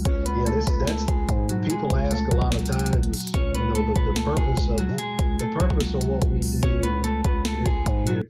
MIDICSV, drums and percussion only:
0, 0, Header, 1, 2, 480
1, 0, Start_track
1, 0, Tempo, 410959
1, 62, Time_signature, 4, 2, 24, 8
1, 9595, End_track
2, 0, Start_track
2, 0, Title_t, "Drums"
2, 61, Note_on_c, 9, 42, 87
2, 62, Note_on_c, 9, 36, 114
2, 178, Note_off_c, 9, 36, 0
2, 178, Note_off_c, 9, 42, 0
2, 302, Note_on_c, 9, 42, 85
2, 419, Note_off_c, 9, 42, 0
2, 542, Note_on_c, 9, 42, 72
2, 659, Note_off_c, 9, 42, 0
2, 782, Note_on_c, 9, 42, 70
2, 783, Note_on_c, 9, 36, 100
2, 899, Note_off_c, 9, 42, 0
2, 900, Note_off_c, 9, 36, 0
2, 1021, Note_on_c, 9, 38, 113
2, 1022, Note_on_c, 9, 42, 74
2, 1138, Note_off_c, 9, 38, 0
2, 1139, Note_off_c, 9, 42, 0
2, 1262, Note_on_c, 9, 42, 71
2, 1263, Note_on_c, 9, 36, 94
2, 1379, Note_off_c, 9, 36, 0
2, 1379, Note_off_c, 9, 42, 0
2, 1502, Note_on_c, 9, 36, 102
2, 1502, Note_on_c, 9, 42, 74
2, 1619, Note_off_c, 9, 36, 0
2, 1619, Note_off_c, 9, 42, 0
2, 1742, Note_on_c, 9, 42, 76
2, 1859, Note_off_c, 9, 42, 0
2, 1982, Note_on_c, 9, 42, 90
2, 2099, Note_off_c, 9, 42, 0
2, 2222, Note_on_c, 9, 36, 98
2, 2222, Note_on_c, 9, 42, 87
2, 2338, Note_off_c, 9, 36, 0
2, 2339, Note_off_c, 9, 42, 0
2, 2462, Note_on_c, 9, 42, 70
2, 2579, Note_off_c, 9, 42, 0
2, 2701, Note_on_c, 9, 42, 77
2, 2703, Note_on_c, 9, 36, 102
2, 2818, Note_off_c, 9, 42, 0
2, 2819, Note_off_c, 9, 36, 0
2, 2821, Note_on_c, 9, 36, 87
2, 2938, Note_off_c, 9, 36, 0
2, 2941, Note_on_c, 9, 38, 113
2, 2942, Note_on_c, 9, 42, 48
2, 3022, Note_off_c, 9, 42, 0
2, 3022, Note_on_c, 9, 42, 55
2, 3058, Note_off_c, 9, 38, 0
2, 3102, Note_off_c, 9, 42, 0
2, 3102, Note_on_c, 9, 42, 62
2, 3182, Note_off_c, 9, 42, 0
2, 3182, Note_on_c, 9, 42, 65
2, 3262, Note_off_c, 9, 42, 0
2, 3262, Note_on_c, 9, 42, 73
2, 3342, Note_off_c, 9, 42, 0
2, 3342, Note_on_c, 9, 42, 78
2, 3422, Note_off_c, 9, 42, 0
2, 3422, Note_on_c, 9, 36, 103
2, 3422, Note_on_c, 9, 42, 59
2, 3538, Note_off_c, 9, 42, 0
2, 3539, Note_off_c, 9, 36, 0
2, 3542, Note_on_c, 9, 42, 61
2, 3659, Note_off_c, 9, 42, 0
2, 3661, Note_on_c, 9, 42, 43
2, 3661, Note_on_c, 9, 46, 76
2, 3741, Note_off_c, 9, 42, 0
2, 3741, Note_on_c, 9, 42, 58
2, 3778, Note_off_c, 9, 46, 0
2, 3821, Note_off_c, 9, 42, 0
2, 3821, Note_on_c, 9, 42, 76
2, 3901, Note_off_c, 9, 42, 0
2, 3901, Note_on_c, 9, 36, 117
2, 3901, Note_on_c, 9, 42, 88
2, 4017, Note_off_c, 9, 42, 0
2, 4018, Note_off_c, 9, 36, 0
2, 4141, Note_on_c, 9, 42, 85
2, 4257, Note_off_c, 9, 42, 0
2, 4381, Note_on_c, 9, 42, 71
2, 4498, Note_off_c, 9, 42, 0
2, 4620, Note_on_c, 9, 42, 70
2, 4622, Note_on_c, 9, 36, 101
2, 4737, Note_off_c, 9, 42, 0
2, 4739, Note_off_c, 9, 36, 0
2, 4860, Note_on_c, 9, 38, 114
2, 4860, Note_on_c, 9, 42, 76
2, 4976, Note_off_c, 9, 38, 0
2, 4977, Note_off_c, 9, 42, 0
2, 5101, Note_on_c, 9, 36, 94
2, 5101, Note_on_c, 9, 42, 72
2, 5218, Note_off_c, 9, 36, 0
2, 5218, Note_off_c, 9, 42, 0
2, 5340, Note_on_c, 9, 42, 70
2, 5341, Note_on_c, 9, 36, 105
2, 5457, Note_off_c, 9, 42, 0
2, 5458, Note_off_c, 9, 36, 0
2, 5580, Note_on_c, 9, 42, 77
2, 5697, Note_off_c, 9, 42, 0
2, 5820, Note_on_c, 9, 42, 89
2, 5937, Note_off_c, 9, 42, 0
2, 6060, Note_on_c, 9, 42, 87
2, 6061, Note_on_c, 9, 36, 95
2, 6177, Note_off_c, 9, 36, 0
2, 6177, Note_off_c, 9, 42, 0
2, 6300, Note_on_c, 9, 42, 68
2, 6417, Note_off_c, 9, 42, 0
2, 6540, Note_on_c, 9, 42, 76
2, 6541, Note_on_c, 9, 36, 98
2, 6657, Note_off_c, 9, 42, 0
2, 6658, Note_off_c, 9, 36, 0
2, 6660, Note_on_c, 9, 36, 90
2, 6777, Note_off_c, 9, 36, 0
2, 6779, Note_on_c, 9, 38, 113
2, 6780, Note_on_c, 9, 42, 76
2, 6896, Note_off_c, 9, 38, 0
2, 6897, Note_off_c, 9, 42, 0
2, 7020, Note_on_c, 9, 42, 73
2, 7137, Note_off_c, 9, 42, 0
2, 7260, Note_on_c, 9, 42, 71
2, 7261, Note_on_c, 9, 36, 102
2, 7377, Note_off_c, 9, 42, 0
2, 7378, Note_off_c, 9, 36, 0
2, 7501, Note_on_c, 9, 46, 75
2, 7618, Note_off_c, 9, 46, 0
2, 7741, Note_on_c, 9, 36, 116
2, 7741, Note_on_c, 9, 42, 84
2, 7858, Note_off_c, 9, 36, 0
2, 7858, Note_off_c, 9, 42, 0
2, 7981, Note_on_c, 9, 42, 82
2, 8098, Note_off_c, 9, 42, 0
2, 8221, Note_on_c, 9, 42, 72
2, 8338, Note_off_c, 9, 42, 0
2, 8461, Note_on_c, 9, 42, 72
2, 8462, Note_on_c, 9, 36, 100
2, 8578, Note_off_c, 9, 42, 0
2, 8579, Note_off_c, 9, 36, 0
2, 8701, Note_on_c, 9, 38, 113
2, 8702, Note_on_c, 9, 42, 78
2, 8818, Note_off_c, 9, 38, 0
2, 8819, Note_off_c, 9, 42, 0
2, 8942, Note_on_c, 9, 36, 94
2, 8942, Note_on_c, 9, 42, 73
2, 9059, Note_off_c, 9, 36, 0
2, 9059, Note_off_c, 9, 42, 0
2, 9182, Note_on_c, 9, 36, 106
2, 9182, Note_on_c, 9, 42, 71
2, 9298, Note_off_c, 9, 42, 0
2, 9299, Note_off_c, 9, 36, 0
2, 9422, Note_on_c, 9, 42, 76
2, 9538, Note_off_c, 9, 42, 0
2, 9595, End_track
0, 0, End_of_file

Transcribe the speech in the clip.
Yeah, this that's people ask a lot of times, you know, the, the purpose of the purpose of what we do here here at